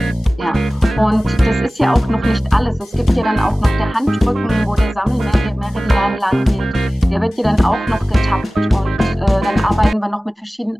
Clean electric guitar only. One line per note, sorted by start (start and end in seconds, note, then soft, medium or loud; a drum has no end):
0.00 0.10 G#3 medium
0.00 0.11 C#4 medium
0.00 0.10 F4 medium
0.11 muted clean electric guitar stroke soft
0.26 muted clean electric guitar stroke soft
0.39 0.51 G#3 medium
0.39 0.51 C#4 medium
0.39 0.50 F4 medium
0.39 0.50 A#4 medium
0.54 0.67 G#3 medium
0.54 0.68 C#4 medium
0.54 0.68 F4 loud
0.54 0.68 A#4 medium
0.69 muted clean electric guitar stroke soft
0.82 1.02 G#3 medium
0.82 0.98 C#4 medium
0.82 0.97 F4 medium
0.82 0.96 A#4 medium
0.97 muted clean electric guitar stroke medium
1.11 muted clean electric guitar stroke soft
1.25 1.36 G#3 medium
1.25 1.36 C#4 medium
1.25 1.36 F4 medium
1.25 1.35 A#4 medium
1.40 1.65 G3 medium
1.40 1.66 C4 medium
1.40 1.66 F4 loud
1.40 1.66 A#4 medium
1.67 muted clean electric guitar stroke soft
1.81 1.92 G3 medium
1.81 1.92 C4 medium
1.81 1.92 F4 medium
1.81 1.92 A#4 medium
1.95 muted clean electric guitar stroke soft
2.08 2.20 G3 medium
2.08 2.20 C4 medium
2.08 2.20 F4 medium
2.08 2.19 A#4 medium
2.22 2.36 G3 medium
2.22 2.37 C4 medium
2.22 2.37 F4 loud
2.22 2.36 A#4 medium
2.51 muted clean electric guitar stroke soft
2.65 muted clean electric guitar stroke medium
2.93 muted clean electric guitar stroke soft
3.07 muted clean electric guitar stroke medium
3.22 3.34 C4 medium
3.22 3.34 D#4 medium
3.22 3.35 G#4 medium
3.22 3.35 C5 medium
3.35 3.46 C4 medium
3.35 3.46 D#4 medium
3.35 3.47 G#4 medium
3.35 3.47 C5 medium
3.64 3.90 C4 medium
3.64 3.90 D#4 loud
3.64 3.91 G4 loud
3.64 3.91 C5 loud
3.92 muted clean electric guitar stroke soft
4.07 4.18 C4 medium
4.07 4.18 D#4 medium
4.07 4.17 G4 medium
4.07 4.17 D#5 medium
4.20 muted clean electric guitar stroke soft
4.35 4.46 C4 medium
4.35 4.45 D#4 medium
4.35 4.45 G4 medium
4.35 4.45 C5 medium
4.49 4.62 G#3 medium
4.49 4.63 C#4 medium
4.49 4.63 F4 medium
4.49 4.62 A#4 medium
4.63 muted clean electric guitar stroke medium
4.77 4.90 G#3 medium
4.77 4.91 C#4 medium
4.77 4.91 F4 medium
4.77 4.91 A#4 loud
4.92 muted clean electric guitar stroke soft
5.06 muted clean electric guitar stroke soft
5.19 5.30 G#3 medium
5.19 5.30 C#4 medium
5.19 5.30 F4 medium
5.19 5.29 A#4 medium
5.33 5.47 G#3 loud
5.33 5.47 C#4 medium
5.33 5.46 F4 loud
5.33 5.46 A#4 loud
5.47 muted clean electric guitar stroke medium
5.62 muted clean electric guitar stroke soft
5.75 5.86 G#3 medium
5.75 5.86 C#4 medium
5.75 5.86 F4 medium
5.75 5.86 A#4 medium
5.89 6.15 G3 loud
5.89 6.15 C4 loud
5.89 6.16 F4 loud
5.89 6.16 A#4 loud
6.17 muted clean electric guitar stroke soft
6.31 6.42 G3 medium
6.31 6.42 C4 medium
6.31 6.42 F4 medium
6.31 6.42 A#4 medium
6.46 muted clean electric guitar stroke soft
6.59 6.70 G3 medium
6.59 6.70 C4 medium
6.59 6.70 F4 medium
6.59 6.69 A#4 medium
6.73 6.87 G3 medium
6.73 6.87 C4 medium
6.73 6.87 F4 medium
6.73 6.87 A#4 loud
6.88 muted clean electric guitar stroke soft
7.02 muted clean electric guitar stroke soft
7.16 muted clean electric guitar stroke medium
7.44 muted clean electric guitar stroke soft
7.58 muted clean electric guitar stroke soft
7.71 7.85 G#3 medium
7.71 7.85 D#4 medium
7.71 7.85 F4 medium
7.71 7.85 C5 loud
7.86 7.96 G#3 medium
7.86 7.97 D#4 medium
7.86 7.97 F4 medium
7.86 7.97 C5 medium
8.14 8.40 C4 medium
8.14 8.40 D#4 loud
8.14 8.40 G4 loud
8.14 8.41 C5 loud
8.42 muted clean electric guitar stroke medium
8.56 8.67 C4 medium
8.56 8.67 D#4 medium
8.56 8.67 G4 medium
8.56 8.66 D#5 medium
8.69 muted clean electric guitar stroke soft
8.85 8.96 C4 medium
8.85 8.95 D#4 medium
8.85 8.95 G4 medium
8.85 8.95 C5 medium
8.98 9.11 G#3 medium
8.98 9.12 D#4 loud
8.98 9.12 F4 loud
8.98 9.12 C5 loud
9.13 muted clean electric guitar stroke medium
9.27 muted clean electric guitar stroke medium
9.41 9.53 G#3 medium
9.41 9.54 D#4 medium
9.41 9.55 F4 medium
9.41 9.55 C5 medium
9.55 9.65 G#3 medium
9.55 9.65 D#4 medium
9.55 9.65 F4 medium
9.55 9.66 C5 medium
9.83 9.93 G#3 medium
9.83 9.93 D#4 loud
9.83 9.93 F4 loud
9.83 9.93 C5 loud